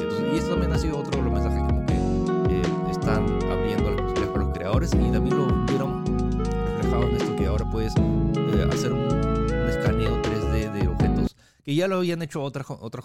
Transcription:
Already playing: fm electric piano F#3 G#3 A#3 D#4 E4, analog synth pad G#4 D#5 A#5 D#6, alto saxophone A#4
0.18 fm electric piano D#3 F#3 G#3 A#3 C#4
0.37 fm bass C#2, closed hi-hat
0.56 fm bass C#2
0.74 fm electric piano G#5, kick, closed hi-hat
0.93 closed hi-hat
1.12 fm bass C#2, fm electric piano C#3 F3 G#3 B3 F4 F5, analog synth pad F5 G#5 C#6, finger snap, closed hi-hat
1.32 fm electric piano D#5
1.51 fm electric piano D#5
1.69 kick
1.88 fm bass F#1, fm electric piano E3 F#3 A#3 C#4 F#4, analog synth pad A#4 E5 F#5 C#6, kick, closed hi-hat, crash
2.27 alto saxophone F#4, closed hi-hat
2.45 fm bass A#1, kick
2.64 snare, closed hi-hat
2.84 fm bass F#1
3.02 fm bass F#1, fm electric piano E3 F#3 A#3 C#4 G#4, alto saxophone G#4, closed hi-hat
3.15 closed hi-hat
3.28 closed hi-hat
3.41 alto saxophone A#4, closed hi-hat
3.78 fm bass F#1, alto saxophone G#4, kick, closed hi-hat
3.98 alto saxophone F#4, cross-stick
4.16 fm bass C#2, snare, closed hi-hat
4.35 fm bass C#2
4.55 closed hi-hat
4.73 fm bass A#1, kick
4.92 fm bass B1, fm electric piano D#3 F#3 G#3 B3 E4, analog synth pad B3 F#5 G#5 D#6, kick, closed hi-hat
5.01 fm electric piano F#4
5.30 alto saxophone F#4, closed hi-hat
5.49 fm bass A#1, kick
5.68 snare, closed hi-hat
5.87 fm bass G#1
6.06 fm bass G#1, fm electric piano D#3 F#3 G#3 B3 F#4, closed hi-hat
6.19 closed hi-hat
6.32 closed hi-hat
6.39 alto saxophone A4
6.45 alto saxophone A#4, closed hi-hat
6.82 fm bass B1, fm electric piano D#3 F#3 G#3 B3 F#4, alto saxophone G#4, closed hi-hat
7.02 cross-stick
7.20 snare, closed hi-hat
7.39 fm bass C#2
7.58 fm bass F#1, closed hi-hat
7.96 fm bass A1, fm electric piano C#3 E3 G#3 A3 E4, analog synth pad C#5 E5 E6, kick, closed hi-hat
8.34 alto saxophone G#4, closed hi-hat
8.53 fm bass C#2, kick
8.71 snare, closed hi-hat
8.91 fm bass A1
9.10 fm bass A1, fm electric piano C#3 E3 A3 C#4, alto saxophone A4, closed hi-hat
9.23 closed hi-hat
9.35 closed hi-hat
9.49 alto saxophone B4, closed hi-hat
9.86 fm bass A1, alto saxophone A4, kick, closed hi-hat
10.06 alto saxophone G#4, cross-stick
10.24 fm bass C#2, snare, closed hi-hat
10.43 fm bass C#2
10.62 closed hi-hat
10.81 fm bass F#1, kick
11.00 fm bass G#1, fm electric piano D#3 F#3 G#3 B3 F#4, analog synth pad B4 F#5 D#6, kick, closed hi-hat

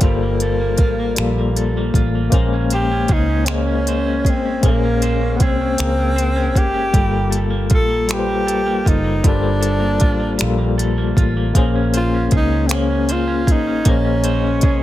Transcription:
Already playing: clean electric guitar A#3 F4 A4, tine electric piano A#3 F4 A4
0.00 fingered electric bass G1, tine electric piano G3 F4 A4, clean electric guitar G3, tenor saxophone A#3, kick, closed hi-hat
0.04 tine electric piano C5
0.22 clean electric guitar A#3
0.40 clean electric guitar A4, closed hi-hat
0.61 clean electric guitar A#3
0.78 fingered electric bass A1, clean electric guitar F4, kick, closed hi-hat
1.00 clean electric guitar A#3
1.15 fingered electric bass A#1, tine electric piano G3 F4 A4, finger snap, closed hi-hat
1.19 clean electric guitar G3, tine electric piano A#3
1.38 clean electric guitar A#3
1.56 clean electric guitar A4, closed hi-hat
1.77 clean electric guitar A#3
1.94 fingered electric bass A1, clean electric guitar F4, kick, closed hi-hat
2.15 clean electric guitar A#3
2.30 fingered electric bass A#1, tine electric piano G#3 A#3 C#4 C5, clean electric guitar A#3, kick, closed hi-hat
2.53 clean electric guitar C#4
2.70 clean electric guitar C5, closed hi-hat
2.74 tenor saxophone G4
2.92 clean electric guitar C#4
3.08 fingered electric bass C#2, clean electric guitar G#4, kick, closed hi-hat
3.13 tenor saxophone D#4
3.29 clean electric guitar C#4
3.45 tine electric piano A#3 G#4 C5, clean electric guitar A#3, tenor saxophone C4, finger snap, closed hi-hat
3.51 tenor saxophone C#4, tine electric piano D#5
3.68 clean electric guitar C#4
3.87 clean electric guitar C5, closed hi-hat
4.07 clean electric guitar C#4
4.25 fingered electric bass A1, clean electric guitar G#4, kick, closed hi-hat
4.30 tenor saxophone C4
4.46 clean electric guitar C#4
4.62 fingered electric bass A#1, tine electric piano A#3 G#4 C5, clean electric guitar A#3, kick, closed hi-hat
4.66 tenor saxophone A#3, tine electric piano C#4
4.84 clean electric guitar C#4
5.02 clean electric guitar C5, closed hi-hat
5.21 clean electric guitar C#4
5.36 tenor saxophone B3, closed hi-hat
5.40 fingered electric bass C2, tenor saxophone C4, clean electric guitar G#4, kick
5.61 clean electric guitar C#4
5.78 fingered electric bass C#2, tine electric piano A#3 G#4 C5, clean electric guitar A#3, finger snap, closed hi-hat
5.82 tine electric piano A#4
5.98 clean electric guitar C#4
6.16 clean electric guitar C5, closed hi-hat
6.36 clean electric guitar C#4
6.55 fingered electric bass F#1, tenor saxophone G4, clean electric guitar G#4, kick, closed hi-hat
6.74 clean electric guitar C#4
6.93 fingered electric bass G1, tine electric piano G3 F4 A4, clean electric guitar G3, kick, closed hi-hat
6.97 tine electric piano A#3
7.11 clean electric guitar A#3
7.30 clean electric guitar A4, closed hi-hat
7.50 clean electric guitar A#3
7.70 fingered electric bass A#1, clean electric guitar F4, kick, closed hi-hat
7.74 tenor saxophone A4
7.89 clean electric guitar A#3
8.07 clean electric guitar G3, tine electric piano G3 F4 A4, finger snap, closed hi-hat
8.12 tenor saxophone G4, tine electric piano B4
8.19 tine electric piano C5
8.28 clean electric guitar A#3
8.47 clean electric guitar A4, closed hi-hat
8.66 clean electric guitar A#3
8.85 fingered electric bass F#1, tenor saxophone D#4, clean electric guitar F4, kick, closed hi-hat
9.04 clean electric guitar A#3
9.23 fingered electric bass G1, tine electric piano G3 F4 A4, clean electric guitar G3, kick, closed hi-hat
9.28 tenor saxophone D4, tine electric piano A#4
9.34 tine electric piano C5
9.43 clean electric guitar A#3
9.61 clean electric guitar A4, closed hi-hat
9.80 clean electric guitar A#3
10.00 fingered electric bass A1, clean electric guitar F4, kick, closed hi-hat
10.20 clean electric guitar A#3
10.38 fingered electric bass A#1, clean electric guitar G3, tine electric piano G3 F4 A4, finger snap, closed hi-hat
10.43 tine electric piano A#3
10.58 clean electric guitar A#3
10.78 clean electric guitar A4, closed hi-hat
10.98 clean electric guitar A#3
11.17 fingered electric bass A1, clean electric guitar F4, kick, closed hi-hat
11.37 clean electric guitar A#3
11.54 fingered electric bass A#1, tine electric piano A#3 G#4 C5, clean electric guitar A#3, kick, closed hi-hat
11.58 tine electric piano C#4
11.76 clean electric guitar C#4
11.94 tenor saxophone F4, clean electric guitar C5, closed hi-hat
12.14 clean electric guitar C#4
12.31 fingered electric bass C#2, clean electric guitar G#4, kick, closed hi-hat
12.36 tenor saxophone D#4
12.52 clean electric guitar C#4
12.67 tine electric piano A#3, tenor saxophone C4, closed hi-hat
12.71 clean electric guitar A#3, tine electric piano C#4 G#4 C5, tenor saxophone C#4, finger snap
12.90 clean electric guitar C#4
13.09 clean electric guitar C5, closed hi-hat
13.13 tenor saxophone F4
13.28 clean electric guitar C#4
13.47 fingered electric bass A1, clean electric guitar G#4, kick, closed hi-hat
13.52 tenor saxophone D#4
13.67 clean electric guitar C#4
13.85 fingered electric bass A#1, clean electric guitar A#3, tine electric piano A#3 G#4 C5, kick, closed hi-hat
13.90 tenor saxophone C#4, tine electric piano D#5
14.05 clean electric guitar C#4
14.24 clean electric guitar C5, closed hi-hat
14.44 clean electric guitar C#4
14.61 fingered electric bass C2, clean electric guitar G#4, kick, closed hi-hat

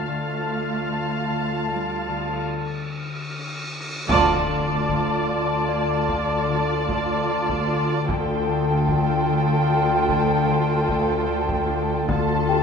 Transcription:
Already playing: harp D4, violin section F6 A6
0.08 double bass section D2, harp D3, cello section A3, viola section F4, violin section F5 A5, cymbal swell
0.48 harp D4
0.89 harp D3
1.29 harp D3
1.68 harp D3, cello section G3
2.08 harp D3
4.09 cello section D2, double bass section D2, harp D3, viola section F4, violin section D5 A5, taiko, impact
4.49 harp D4
4.89 harp D3, taiko
5.29 harp D3
5.68 harp D3, celesta D5
6.09 harp D3, taiko
6.49 harp D3
6.89 harp D3, taiko
7.29 harp D3
7.49 taiko
7.69 harp D4
8.09 cello section D2, double bass section D2, harp D3, viola section F4, violin section A4 G5, taiko
8.49 harp D4
8.89 harp D3, taiko
9.29 harp D3
9.69 harp D3
10.09 harp D3, taiko
10.49 harp D3
10.89 harp D3, taiko
11.28 harp D3
11.49 taiko
11.69 harp D4
12.09 cello section D2, double bass section D2, harp D3, viola section F4, violin section A4 A5, taiko
12.49 harp D4, celesta G4 G5

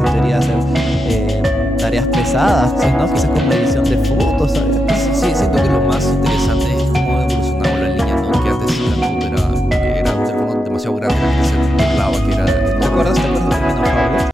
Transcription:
0.04 upright bass C#2, tine electric piano B3 C#4, string machine C#4 C#5, synth bell G#5, kick, closed hi-hat, shaker
0.41 snare, closed hi-hat, shaker
0.60 shaker
0.75 synth bell E5, snare, open hi-hat, shaker
0.94 kick
1.10 upright bass G#1, closed hi-hat, shaker
1.29 closed hi-hat, shaker
1.44 synth bell C#5, kick, closed hi-hat, shaker
1.79 closed hi-hat, shaker
1.97 shaker
2.12 synth bell G#5, snare, closed hi-hat, shaker
2.47 tine electric piano B3 C#4 D#4, kick, closed hi-hat, shaker
2.66 shaker
2.80 tine electric piano B3 C#4, synth bell E5, kick, closed hi-hat, shaker
2.87 tine electric piano E4
3.16 kick, closed hi-hat, shaker
3.35 upright bass E2, snare, shaker
3.51 synth bell C#5, snare, closed hi-hat, shaker
3.70 kick
3.85 upright bass G#1, closed hi-hat, shaker
4.04 closed hi-hat, shaker
4.20 synth bell G#5, kick, closed hi-hat, shaker
4.54 closed hi-hat, shaker
4.72 shaker
4.88 synth bell E5, snare, closed hi-hat, shaker
5.22 tine electric piano D#3 B3 C#4, closed hi-hat, shaker
5.42 kick, shaker
5.54 tine electric piano A#3 C#4, synth bell C#5, kick, closed hi-hat, shaker
5.58 upright bass F#1, tine electric piano F#4
5.92 snare, closed hi-hat, shaker
6.10 shaker
6.25 synth bell A#5, snare, open hi-hat, shaker
6.45 kick
6.60 upright bass C#2, closed hi-hat, shaker
6.78 closed hi-hat, shaker
6.94 synth bell F#5, kick, closed hi-hat, shaker
7.29 closed hi-hat, shaker
7.47 shaker
7.64 synth bell C#5, snare, closed hi-hat, shaker
7.99 tine electric piano A#3 C#4 E4, kick, closed hi-hat, shaker
8.17 shaker
8.31 upright bass B1, tine electric piano B3, synth bell B5, kick, closed hi-hat, shaker
8.35 tine electric piano D#4 F#4
8.52 shaker
8.67 snare, open hi-hat, shaker
8.87 upright bass D#2, kick, shaker
9.02 synth bell F#5, closed hi-hat, shaker
9.21 closed hi-hat
9.37 upright bass F#1, kick, closed hi-hat, shaker
9.55 shaker
9.71 synth bell D#5, kick, closed hi-hat, shaker
10.05 upright bass G#2, tine electric piano B3 D#4 G#4, closed hi-hat, shaker
10.25 shaker
11.07 upright bass C#2, tine electric piano B3 C#4, string machine C#4 C#5, synth bell G#5, synth texture D#6, kick, closed hi-hat, crash, shaker
11.15 tine electric piano E4
11.44 snare, closed hi-hat, shaker
11.63 shaker
11.79 synth bell E5, snare, open hi-hat, shaker
11.97 kick, shaker
12.13 upright bass G#1, closed hi-hat, shaker
12.31 closed hi-hat, shaker
12.47 synth bell C#5, kick, closed hi-hat, shaker
12.66 shaker
12.81 tine electric piano B3 C#4 F#4, closed hi-hat, shaker
13.02 shaker
13.16 synth bell G#5, snare, closed hi-hat, shaker
13.35 shaker
13.50 tine electric piano B3 C#4 E4, kick, closed hi-hat, shaker
13.69 shaker
13.83 tine electric piano B3 C#4, synth bell E5, kick, closed hi-hat, shaker
13.90 tine electric piano E4
14.19 kick, closed hi-hat, shaker

